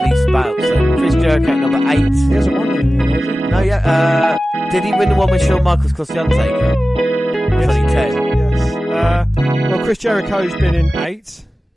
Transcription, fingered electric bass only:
\new Staff \with { instrumentName = "Fingered electric bass" } { \clef bass \time 4/4 \key cis \minor \tempo 4 = 87 cis,8 r8 cis,16 r16 b,,8 r8. gis,,16 cis,8 r8 | b,,8 r8 gis,,8 cis8 r4 r16 cis,16 b,,16 cis,16 | cis,8 r8 cis,16 r16 b,,8 r8. gis,,16 cis,8 r8 | b,,8 r8 gis,,8 cis8 r4 r16 cis,16 cis,16 r16 | }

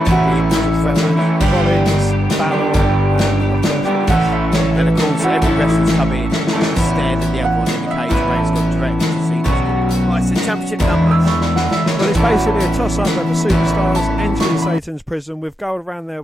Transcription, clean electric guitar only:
\new Staff \with { instrumentName = "Clean electric guitar" } { \time 3/4 \key a \mixolydian \tempo 4 = 134 <a, e a cis' e'>2~ <a, e a cis' e'>8 <a, e a cis' e'>8 | <g, d g b d' g'>2~ <g, d g b d' g'>8 <g, d g b d' g'>8 | <g, d g b d' g'>2~ <g, d g b d' g'>8 <g, d g b d' g'>8 | <a, e a cis' a'>2~ <a, e a cis' a'>8 <a, e a cis' a'>8 |
<a, e a cis' a'>2~ <a, e a cis' a'>8 <a, e a cis' a'>8 | \key a \major <a, e b cis' e'>2. | <a, e b cis' e'>2. | <b, fis b cis' fis'>2. |
<e, b, e gis d' e'>2. | <a, e b cis' e'>2. | <a, e b cis' e'>2. | }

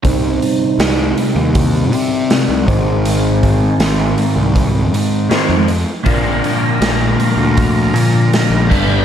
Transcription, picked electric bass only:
\new Staff \with { instrumentName = "Picked electric bass" } { \clef bass \time 4/4 \key c \minor \tempo 4 = 80 c,8 r8 c,8 r16 ees,8. c8 r16 c,16 aes,,8~ | aes,,4 aes,,8 r16 c,8. aes,8 r16 f,8 r16 | bes,,8 r8 bes,,8 r16 d,8. bes,8 r16 bes,,16 g,,8 | }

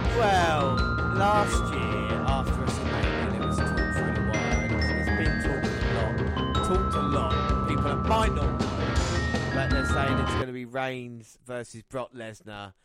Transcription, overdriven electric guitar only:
\new Staff \with { instrumentName = "Overdriven electric guitar" } { \clef bass \time 4/4 \key c \minor \tempo 4 = 161 <bes, f bes>8 <bes, f>8 <bes, f>8 <bes, f>8 <bes, f>8 <bes, f>8 <bes, f>8 <bes, f bes>8 | <bes, f>8 <bes, f>8 <bes, f>8 <bes, f>8 <bes, f>8 <bes, f>8 <bes, f>8 <bes, f bes>8 | <ees g bes>8 <ees g>8 <ees g>8 <ees g>8 <ees g>8 <ees g>8 <ees g>8 <ees g bes>8 | <ees g>8 <ees g>8 <ees g>8 <ees g>8 <ees g>8 <ees g>8 <ees g>8 <c g bes>8 |
<c g>8 <c g>8 <c g>8 <c g>8 <c g>8 <c g>8 <c g>8 <c g bes>8 | <c g>8 <c g>8 <c g>8 <c g>8 <c g>8 <c g>8 <c g>8 <c g bes>8 | <f, c f>8 <f, c>8 <f, c>8 <f, c>8 <f, c>8 <f, c>8 <f, c>8 <f, c f>8 | }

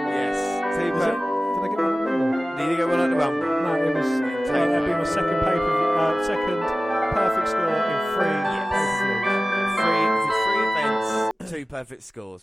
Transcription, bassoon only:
\new Staff \with { instrumentName = "Bassoon" } { \clef bass \time 3/4 \key g \major \tempo 4 = 113 g,4 g,4 g,4 | \key d \dorian e8 c8 f8 e8 c8 d8 | e8 d8 c8 b,8 d8. e16 | gis,2. |
a,2 b,4 | \key g \mixolydian b,4 b,4 b,4 | a,4 a,4 a,4 | }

